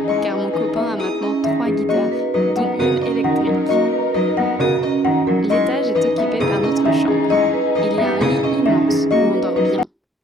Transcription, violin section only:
Already playing: D#4 G#4
1.89 D#4 A#4
5.50 D#4 G#4
9.12 D#4 A#4

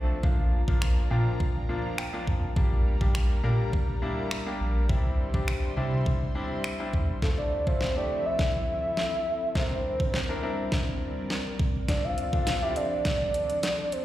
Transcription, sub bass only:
Already playing: B1
0.23 A#1
0.68 A#1
1.11 A#2
2.27 F2
2.56 A#1
3.01 A#1
3.44 A#2
4.60 A#1
4.89 C2
5.34 C2
5.77 C3
6.93 E2

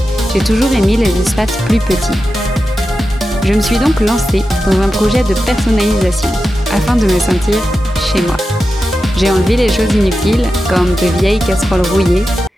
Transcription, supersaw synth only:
Already playing: G#4 C5
0.30 A#4 D5
0.62 G4 A#4
1.05 A#3 G4
1.48 D4 F4
1.70 C5 D#5
2.02 G#4 F5
2.35 C5 D#5
2.78 G#4 F5
3.21 F4 D5
3.43 G#4 F5
3.75 D#5 G5
4.07 G#4 F5
4.50 D#5 G5
4.94 C5 D#5
5.47 G#4 F5
5.80 C5 D#5
6.23 G#4 F5
6.66 A#4 D5
6.88 C5 D#5
7.20 G#4 F5
7.52 C5 D#5
7.96 C5 D#5
8.39 G#4 C5
8.60 G4 A#4
8.93 D#4 C5
9.25 G4 A#4
9.68 D#4 C5
10.11 F4 G#4
10.33 G4 D#5
10.65 D5 F5
10.98 G4 D#5
11.41 D5 F5
11.84 A#4 D5
12.06 D5 F5
12.38 A#4 G5

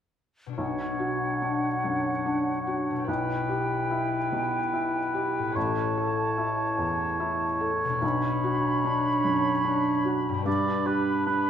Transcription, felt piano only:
0.58 B1
0.99 F#4
1.42 D4
1.84 F#2
2.26 D4
2.67 F#4
3.08 B1
3.49 G4
3.91 E4
4.32 B2
4.74 E4
5.14 G4
5.56 A1
5.97 A4
6.38 E4
6.78 E2
7.20 E4
7.61 A4
8.02 B1
8.44 F#4
8.85 D4
9.24 F#2
9.65 D4
10.05 F#4
10.45 G2
10.85 G4
11.27 D4

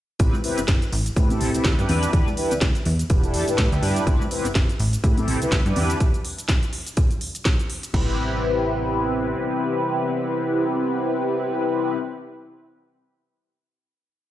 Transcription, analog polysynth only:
0.19 C4 E4 G4 B4
0.44 C4 E4 G4 B4
1.16 C4 E4 G4 B4
1.30 C4 E4 G4 A4
1.54 C4 E4 G4 B4
1.78 D4 E4 G4 B4
2.13 D4 E4 G4 B4
2.37 D4 E4 G4 B4
3.10 D4 E4 G4 B4
3.24 D4 E4 G4 A4
3.48 D4 E4 G4 B4
3.72 D4 E4 G4 B4
4.07 C4 E4 G4 B4
4.31 C4 E4 G4 B4
5.04 C4 E4 G4 B4
5.17 C4 E4 G4 A4
5.42 C4 E4 G4 B4
5.66 D4 E4 G4 B4
7.93 C4 E4 G4 B4

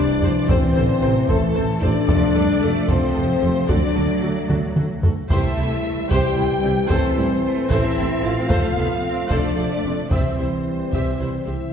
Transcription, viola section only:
0.23 G4 C5
0.49 A4 C5
0.76 A4 C5
1.02 A4 C5
1.29 A4 C5
1.55 A4 C5
1.82 A4 C5
2.09 A4
2.36 A4
2.61 A4
2.88 A4
3.14 A4
3.41 A4
3.67 F#4 A4
3.94 F#4 A4
4.22 F#4 A4
4.50 F#4 A4
4.76 F#4 A4
5.03 F#4 A4
5.31 G4 C5
5.58 E4 G4
6.10 G4 C5
6.37 E4 G4
6.64 C4 E4
6.90 A4 C5
7.17 E4 A4
7.71 A4 C5
7.98 E4 A4
8.24 C4 E4
8.50 A4 C5
8.77 F4 A4
9.30 A4 C5
9.58 F4 A4
9.85 C4 F4
10.11 G4 E5
10.39 E4 C5
10.92 G4 E5
11.20 E4 C5
11.47 C4 G4

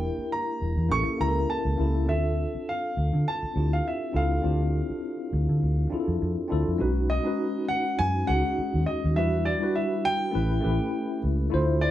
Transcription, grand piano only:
Already playing: G5
0.32 A#5
0.92 C#6
1.21 A#5
1.50 A5
2.09 E5
2.69 F5
3.28 A5
3.73 F5
3.88 E5
4.16 F5
7.10 D#5
7.68 F#5
7.99 G#5
8.27 F#5
8.86 D#5
9.16 E5
9.45 D5
9.75 E5
10.05 G5
11.81 D5

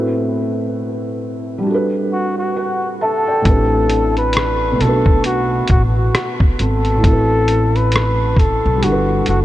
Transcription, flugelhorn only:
2.12 F#4
2.38 F#4
3.02 A4
4.18 B4
4.82 A4
5.26 F#4
5.71 F#4
5.97 F#4
6.60 A4
7.76 B4
8.39 A4
8.84 F#4
9.29 F#4

